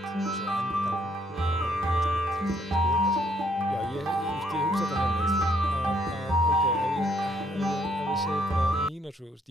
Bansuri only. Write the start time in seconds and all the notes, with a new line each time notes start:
0.26 E6
0.48 D6
0.73 D6
1.40 E6
1.62 D6
1.86 D6
2.73 A#5
3.18 A5
3.41 G5
4.07 G5 A5
4.28 A5
4.44 D6
4.52 A#5
4.74 D6
4.90 E6
4.97 D6
5.20 E6
5.43 D6
6.30 A#5
6.75 A5
6.97 G5
7.62 G5
7.84 A5
8.06 A#5
8.27 D6
8.52 D6
8.73 E6